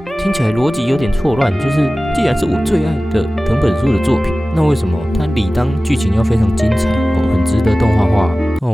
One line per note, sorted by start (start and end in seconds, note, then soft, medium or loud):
0.00 0.98 D#4 medium
0.00 2.00 F4 medium
0.00 8.59 F4 medium
0.00 8.59 G4 medium
0.05 8.59 D#2 medium
0.05 8.59 A3 medium
0.05 1.41 D5 medium
1.41 1.48 F5 medium
1.51 1.97 D#5 medium
1.59 2.72 D3 medium
1.97 3.37 F5 loud
2.54 5.99 A3 medium
3.38 3.87 D5 medium
3.87 4.78 C5 medium
6.01 7.14 A3 medium
6.60 8.21 D#5 medium
6.72 7.70 C5 loud
6.96 8.57 C4 medium
7.67 8.59 A4 loud
8.03 8.59 D5 medium
8.39 8.59 D#4 medium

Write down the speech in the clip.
听起来逻辑有点错乱？就是既然是我最爱的藤本树的作品，那为什么它理当剧情要非常精彩哦，很值得动画化哦？